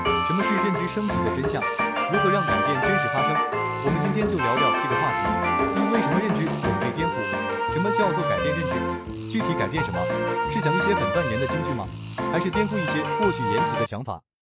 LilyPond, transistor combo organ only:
\new Staff \with { instrumentName = "Transistor combo organ" } { \time 4/4 \key g \minor \tempo 4 = 173 r4 <c' f' a'>8 r4. <c' f' a'>8 r8 | r4 <d' g' bes'>8 r4. <d' g' bes'>8 r8 | r4 <d' fis' a'>8 r4. <d' fis' a'>8 r8 | r4 <c' f' a'>8 r4. <c' f' a'>8 r8 |
r4 <d' g' bes'>8 r4. <d' g' bes'>8 r8 | r4 <d' g' bes'>8 r4. <d' g' bes'>8 r8 | r4 <c' f' a'>8 r4. <c' f' a'>8 r8 | r4 <d' f' bes'>8 r4. <d' f' bes'>8 r8 |
r4 <c' f' a'>8 r4. <c' f' a'>8 r8 | r4 <d' g' bes'>8 r4. <d' g' bes'>8 r8 | }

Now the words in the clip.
什么是认知升级的真相？如何让改变真实发生？我们今天就聊聊这个话题。一、为什么认知总被颠覆？什么叫做改变认知？具体改变什么？是讲一些很断言的金句吗？还是颠覆一些过去沿袭的想法？